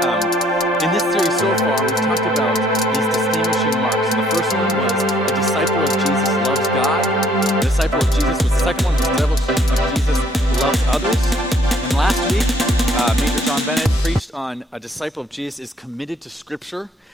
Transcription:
Already playing: F4 C5 D5 G5 A5
0.02 closed hi-hat
0.22 closed hi-hat
0.32 closed hi-hat
0.41 closed hi-hat
0.61 closed hi-hat
0.80 closed hi-hat
1.00 closed hi-hat
1.19 closed hi-hat
1.23 closed hi-hat
1.26 closed hi-hat
1.38 A3 A4 B4 C5 G5, closed hi-hat
1.58 closed hi-hat
1.78 closed hi-hat
1.88 closed hi-hat
1.97 closed hi-hat
2.17 closed hi-hat
2.36 closed hi-hat
2.56 closed hi-hat
2.75 closed hi-hat
2.79 closed hi-hat
2.82 closed hi-hat
2.95 closed hi-hat
3.14 closed hi-hat
3.34 closed hi-hat
3.44 closed hi-hat
3.53 closed hi-hat
3.72 closed hi-hat
3.92 closed hi-hat
4.11 closed hi-hat
4.31 closed hi-hat
4.34 closed hi-hat
4.37 closed hi-hat
4.50 G3 G4 A4 C5 F5, closed hi-hat
4.70 closed hi-hat
4.89 closed hi-hat
5.00 closed hi-hat
5.09 closed hi-hat
5.28 closed hi-hat
5.48 closed hi-hat
5.67 closed hi-hat
5.87 closed hi-hat
5.90 closed hi-hat
5.93 closed hi-hat
6.06 closed hi-hat
6.26 closed hi-hat
6.45 closed hi-hat
6.56 closed hi-hat
6.65 closed hi-hat
6.84 closed hi-hat
7.04 closed hi-hat
7.23 closed hi-hat
7.42 closed hi-hat
7.46 closed hi-hat
7.49 closed hi-hat
7.62 kick, snare, closed hi-hat
7.81 closed hi-hat
7.92 C4 G4 B4 D5 E5
8.01 kick, snare, closed hi-hat
8.12 closed hi-hat
8.20 C4 G4 B4 D5 E5, closed hi-hat
8.40 kick, snare, closed hi-hat
8.51 C4 G4 B4 D5 E5
8.59 closed hi-hat
8.79 C4 G4 B4 D5 E5, kick, snare, closed hi-hat
8.98 C4 G4 B4 D5 E5, closed hi-hat
9.02 closed hi-hat
9.05 closed hi-hat
9.18 kick, snare, closed hi-hat
9.37 closed hi-hat
9.48 C4 G4 B4 D5 E5
9.57 kick, snare, closed hi-hat
9.68 closed hi-hat
9.76 C4 G4 B4 D5 E5, closed hi-hat
9.96 kick, snare, closed hi-hat
10.06 C4 G4 B4 D5 E5
10.15 closed hi-hat
10.35 C4 G4 D5 E5, kick, snare, closed hi-hat
10.54 C4 G4 B4 D5 E5, closed hi-hat
10.58 closed hi-hat
10.61 closed hi-hat
10.74 kick, snare, closed hi-hat
10.93 snare, closed hi-hat
11.04 F4 C5 D5 G5 A5
11.13 kick, snare, closed hi-hat
11.23 closed hi-hat
11.32 F4 C5 D5 G5 A5, snare, closed hi-hat
11.52 kick, snare, closed hi-hat
11.62 F4 C5 D5 G5 A5
11.71 snare, closed hi-hat
11.91 F4 C5 D5, kick, snare, closed hi-hat
12.10 F4 C5 D5 G5 A5, snare, closed hi-hat
12.14 closed hi-hat
12.17 closed hi-hat
12.30 F4 C5, kick, snare, closed hi-hat
12.40 snare
12.49 snare, closed hi-hat
12.60 F4 C5 D5 G5 A5, snare
12.69 kick, snare, closed hi-hat
12.79 snare, closed hi-hat
12.88 F4 C5 D5 G5 A5, snare, closed hi-hat
12.99 snare
13.08 kick, snare, closed hi-hat
13.18 F4 C5 D5 G5 A5, snare
13.27 snare, closed hi-hat
13.38 snare
13.47 snare
13.57 snare
13.77 snare
13.85 C2 C4 G4 B4 D5 E5, kick, closed hi-hat, crash
14.05 closed hi-hat
14.15 C2 C4 G4 B4 D5 E5

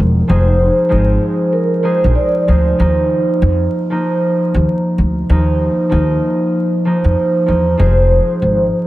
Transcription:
Already playing: F3 G#3 C4 D#4 G#4
0.00 E1
0.28 F1 F3 G#3 C4 D#4 G#4 C5
0.89 G#1 F3 G#3 C4 D#4 G#4
1.53 A#4
1.83 F3 G#3 C4 D#4 G#4 C5
2.04 A#1
2.15 D5
2.47 D2 F3 G#3 C4 D#4 G#4
2.78 D#2 F3 A#3 D#4
3.42 F2
3.90 F3 A#3 D#4
4.54 D#2
4.98 D2
5.30 D#2 F3 A#3 D#4
5.89 D#2 F3 A#3 D#4
6.85 F3 A#3 D#4
7.04 F2
7.46 E2 F3 A#3 D#4
7.78 F1 F3 G#3 C4 D#4 G#4 C5
8.42 G#1

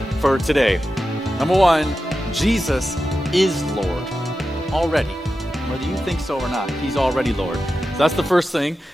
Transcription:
Already playing: A3 C#4 G4 A4 E5
0.11 A1, kick, open hi-hat
0.26 closed hi-hat, mid tom
0.40 A1, kick, closed hi-hat
0.68 A1, kick, open hi-hat
0.83 A1, closed hi-hat
0.97 A2 C#4, snare, closed hi-hat
1.26 A2, mid tom, open hi-hat
1.40 closed hi-hat
1.54 D2 F3 D4 F4, kick, closed hi-hat
1.83 D2, open hi-hat
1.97 closed hi-hat
2.11 A1 F4, snare, closed hi-hat
2.40 A1 E4, kick, open hi-hat
2.54 closed hi-hat
2.68 D2 D4, kick, closed hi-hat
2.97 D2, mid tom, open hi-hat
3.11 D2, closed hi-hat, mid tom
3.26 D2, snare, closed hi-hat
3.54 D2, open hi-hat
3.68 closed hi-hat
3.83 B2 E4 B4, kick, closed hi-hat
4.11 B2, open hi-hat
4.25 closed hi-hat
4.40 D2, snare, closed hi-hat
4.68 D2, kick, open hi-hat
4.83 closed hi-hat, mid tom
4.97 D2, kick, closed hi-hat
5.26 A1, kick, open hi-hat
5.40 A1, closed hi-hat
5.54 D2 C4, snare, closed hi-hat
5.83 D2, mid tom, open hi-hat
5.97 closed hi-hat
6.11 G1 D4 G4 B4 G5, kick, closed hi-hat
6.39 G1 D4, open hi-hat
6.54 closed hi-hat
6.68 D2, snare, closed hi-hat
6.97 D2, kick, open hi-hat
7.11 closed hi-hat
7.25 G1 B3, kick, closed hi-hat
7.54 G1, mid tom, open hi-hat
7.68 G1, closed hi-hat, mid tom
7.83 G1, snare, closed hi-hat
8.11 G1 C#4, open hi-hat
8.26 closed hi-hat

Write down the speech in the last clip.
for today. Number one, Jesus is Lord already, whether you think so or not. He's already Lord. So that's the first thing,